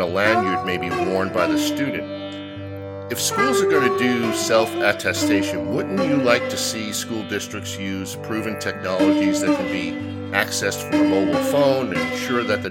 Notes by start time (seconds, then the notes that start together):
Already playing: D3 G3 E4
0.07 G2
0.25 F#4
0.70 D3
0.91 E4
1.33 G3
1.37 D#4
1.52 D4
1.95 G3
2.55 G2
3.17 D3
3.31 A4
3.38 G4
3.75 G3 F#4
4.23 E4
4.41 G3
5.04 G2
5.16 E4
5.21 D4
5.66 D3
5.97 C4
6.28 G3 C4
6.39 B3
6.91 G3
7.52 G2
8.13 D3
8.74 G3
8.99 D4
9.37 G3
9.47 B3
9.99 G2
10.61 D3
10.92 D4
11.23 G3
11.33 C4
11.86 G3
11.95 B3
12.48 G2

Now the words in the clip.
a lanyard may be worn by the student. If schools are going to do self attestation, wouldn't you like to see school districts use proven technologies that can be accessed from a mobile phone and ensure that the